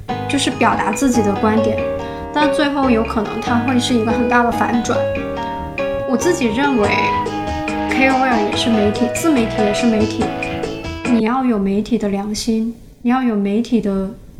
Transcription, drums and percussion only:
0.30 claves medium
0.93 claves medium
1.78 claves medium
2.42 claves medium
3.05 claves medium
3.68 claves medium
4.32 claves medium
5.15 claves medium
5.78 claves medium
6.41 claves medium
6.84 high bongo medium
6.84 long guiro medium
6.84 maracas medium
7.04 claves medium
7.26 high bongo medium
7.26 short guiro medium
7.26 maracas medium
7.47 high bongo soft
7.47 short guiro medium
7.47 maracas soft
7.68 high bongo medium
7.68 long guiro medium
7.68 claves medium
7.68 maracas medium
7.89 high bongo soft
7.89 maracas medium
8.10 high bongo soft
8.10 low bongo medium
8.10 short guiro medium
8.10 maracas medium
8.31 high bongo soft
8.31 short guiro medium
8.31 maracas soft
8.52 high bongo medium
8.52 long guiro medium
8.52 claves medium
8.52 maracas medium
8.94 high bongo medium
8.94 short guiro medium
8.94 maracas medium
9.15 high bongo soft
9.15 short guiro medium
9.15 claves medium
9.15 maracas soft
9.36 high bongo medium
9.36 long guiro medium
9.36 maracas medium
9.58 high bongo soft
9.58 maracas medium
9.79 high bongo soft
9.79 low bongo medium
9.79 short guiro medium
9.79 claves medium
9.79 maracas medium
10.00 high bongo soft
10.00 short guiro medium
10.00 maracas soft
10.20 high bongo medium
10.20 long guiro medium
10.20 maracas medium
10.42 claves medium
10.42 maracas medium
10.63 high bongo medium
10.63 short guiro medium
10.63 maracas medium
10.84 high bongo soft
10.84 short guiro medium
10.84 maracas soft
11.05 high bongo medium
11.05 long guiro medium
11.05 claves medium
11.05 maracas medium

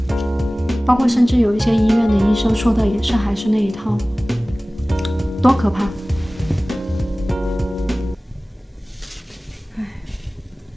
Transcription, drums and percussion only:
0.09 kick loud
0.09 closed hi-hat medium
0.39 kick medium
0.39 closed hi-hat medium
0.58 closed hi-hat soft
0.69 snare loud
0.69 closed hi-hat medium
1.00 snare medium
1.00 closed hi-hat medium
1.19 closed hi-hat medium
1.29 kick medium
1.29 closed hi-hat medium
1.59 kick medium
1.59 closed hi-hat medium
1.78 kick loud
1.78 closed hi-hat medium
1.89 snare loud
1.89 closed hi-hat medium
2.19 kick medium
2.19 closed hi-hat medium
2.38 closed hi-hat soft
2.49 kick loud
2.49 closed hi-hat medium
2.79 kick medium
2.79 closed hi-hat medium
2.98 closed hi-hat medium
3.09 snare loud
3.09 closed hi-hat medium
3.39 closed hi-hat medium
3.59 closed hi-hat soft
3.70 closed hi-hat medium
3.99 closed hi-hat medium
4.18 kick medium
4.18 closed hi-hat medium
4.29 snare loud
4.29 closed hi-hat medium
4.48 kick medium
4.59 closed hi-hat medium
4.78 closed hi-hat soft
4.89 kick loud
4.89 closed hi-hat medium
5.19 kick medium
5.19 closed hi-hat medium
5.38 closed hi-hat soft
5.49 snare loud
5.49 closed hi-hat medium
5.79 snare medium
5.79 closed hi-hat medium
5.98 closed hi-hat soft
6.09 kick medium
6.09 closed hi-hat medium
6.39 kick medium
6.39 closed hi-hat medium
6.58 kick loud
6.58 closed hi-hat medium
6.69 snare loud
6.69 closed hi-hat medium
6.99 kick medium
6.99 closed hi-hat medium
7.18 closed hi-hat soft
7.29 kick loud
7.29 closed hi-hat medium
7.59 kick medium
7.59 closed hi-hat medium
7.78 closed hi-hat soft
7.89 snare loud
7.89 closed hi-hat medium

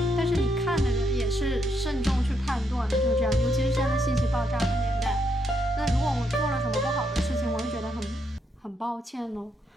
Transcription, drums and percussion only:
0.35 kick medium
0.35 ride medium
0.77 kick loud
0.77 ride medium
1.20 ride medium
1.63 ride medium
2.04 snare loud
2.04 ride medium
2.48 ride medium
2.90 snare soft
2.90 ride medium
3.32 kick medium
3.32 ride medium
3.75 ride medium
4.17 kick medium
4.17 ride medium
4.60 snare loud
4.60 ride medium
5.02 ride medium
5.45 ride medium
5.87 kick loud
5.87 ride medium
6.31 ride medium
6.74 ride medium
7.16 snare loud
7.16 ride medium
7.59 ride medium
8.02 ride medium

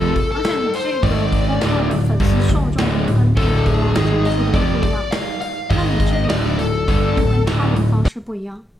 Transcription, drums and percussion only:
0.16 kick medium
0.16 open hi-hat medium
0.44 snare loud
0.44 open hi-hat medium
0.73 open hi-hat medium
1.03 kick loud
1.03 open hi-hat medium
1.32 kick medium
1.32 open hi-hat medium
1.61 snare loud
1.61 open hi-hat medium
1.91 open hi-hat medium
2.20 kick loud
2.20 open hi-hat medium
2.49 kick medium
2.49 open hi-hat medium
2.78 snare loud
2.78 open hi-hat medium
3.08 open hi-hat medium
3.37 kick loud
3.37 open hi-hat medium
3.66 kick medium
3.66 open hi-hat medium
3.95 snare loud
3.95 open hi-hat medium
4.25 open hi-hat medium
4.53 kick loud
4.53 open hi-hat medium
4.82 kick medium
4.82 open hi-hat medium
5.12 snare loud
5.12 open hi-hat medium
5.41 open hi-hat medium
5.70 kick loud
5.70 open hi-hat medium
6.00 kick medium
6.00 open hi-hat medium
6.29 snare loud
6.29 open hi-hat medium
6.59 open hi-hat soft
6.88 kick loud
6.88 open hi-hat medium
7.17 kick medium
7.17 open hi-hat medium
7.47 snare loud
7.47 open hi-hat medium
7.76 open hi-hat medium
8.05 open hi-hat medium

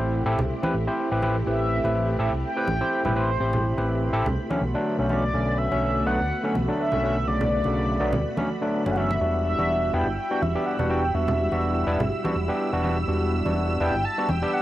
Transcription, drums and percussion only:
0.39 low conga loud
0.63 high conga loud
1.22 high conga medium
1.85 high conga medium
2.68 high conga medium
3.05 low conga medium
3.53 low conga medium
3.78 muted conga soft
4.26 low conga medium
4.51 high conga medium
5.09 high conga medium
5.72 high conga medium
6.55 high conga medium
6.92 low conga medium
7.41 low conga medium
7.64 muted conga soft
8.13 low conga loud
8.37 high conga medium
8.86 muted conga medium
8.96 high conga medium
9.11 muted conga medium
9.59 high conga medium
10.43 high conga medium
10.79 low conga medium
11.28 low conga loud
11.52 muted conga soft
12.00 low conga loud
12.25 high conga loud
12.84 high conga medium
13.46 high conga medium
14.29 high conga medium

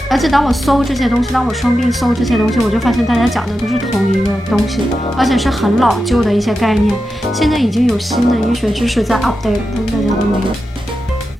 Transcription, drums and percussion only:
0.17 snare soft
0.17 ride soft
0.29 kick soft
0.29 ride medium
0.51 kick soft
0.51 ride soft
0.62 kick soft
0.62 hi-hat pedal soft
0.62 ride medium
0.84 snare soft
0.84 ride soft
0.96 kick soft
0.96 ride medium
1.16 ride soft
1.28 kick soft
1.28 hi-hat pedal medium
1.28 ride medium
1.50 ride medium
1.62 kick soft
1.62 ride medium
1.82 ride medium
1.94 kick soft
1.94 hi-hat pedal medium
1.94 ride medium
2.15 ride soft
2.27 kick soft
2.27 ride medium
2.48 ride soft
2.60 kick soft
2.60 hi-hat pedal medium
2.60 ride medium
2.82 ride soft
2.94 kick soft
2.94 ride medium
3.15 ride medium
3.27 kick soft
3.27 hi-hat pedal medium
3.27 ride medium
3.47 ride soft
3.59 kick soft
3.59 ride medium
3.80 ride medium
3.92 kick soft
3.92 hi-hat pedal medium
3.92 ride medium
4.13 ride medium
4.25 kick soft
4.25 ride medium
4.46 ride soft
4.58 kick soft
4.58 hi-hat pedal medium
4.58 ride medium
4.79 snare medium
4.79 ride soft
4.91 kick soft
4.91 ride medium
5.12 ride soft
5.24 kick soft
5.24 hi-hat pedal medium
5.24 ride medium
5.45 kick medium
5.45 ride soft
5.57 kick soft
5.57 ride medium
5.78 ride soft
5.90 kick soft
5.90 hi-hat pedal medium
5.90 ride medium
6.11 kick medium
6.11 ride soft
6.23 kick soft
6.23 ride medium
6.44 ride soft
6.56 kick soft
6.56 hi-hat pedal medium
6.56 ride medium
6.77 kick soft
6.77 ride medium
6.89 kick soft
6.89 ride medium
7.10 ride medium
7.22 kick soft
7.22 hi-hat pedal medium
7.22 ride medium
7.43 kick medium
7.43 ride soft
7.55 kick soft
7.55 ride medium
7.76 ride soft
7.89 kick soft
7.89 hi-hat pedal medium
7.89 ride medium
8.10 snare medium
8.10 ride soft
8.22 kick soft
8.22 ride medium
8.43 ride medium
8.55 kick soft
8.55 hi-hat pedal medium
8.55 ride medium
8.66 snare soft
8.76 snare soft
8.76 ride soft
8.88 kick soft
8.88 ride medium
9.09 snare medium
9.09 ride soft
9.22 kick soft
9.22 hi-hat pedal medium
9.22 ride medium
9.43 ride medium
9.55 kick soft
9.55 ride medium
9.76 ride medium
9.88 kick soft
9.88 hi-hat pedal medium
9.88 ride medium
10.08 ride soft
10.21 kick soft
10.21 ride medium
10.33 snare soft
10.42 snare soft
10.42 ride medium
10.54 kick soft
10.54 hi-hat pedal medium
10.54 ride medium
10.75 snare soft
10.75 ride medium
10.87 kick soft
10.87 snare soft
10.87 ride medium
11.08 kick medium
11.08 ride soft
11.20 kick soft
11.20 hi-hat pedal medium
11.20 ride medium

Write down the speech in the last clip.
而且当我搜这些东西，当我生病搜这些东西，我就发现大家讲的都是同一个东西，而且是很老旧的一些概念。现在已经有新的医学知识在 update 了，但是大家都没有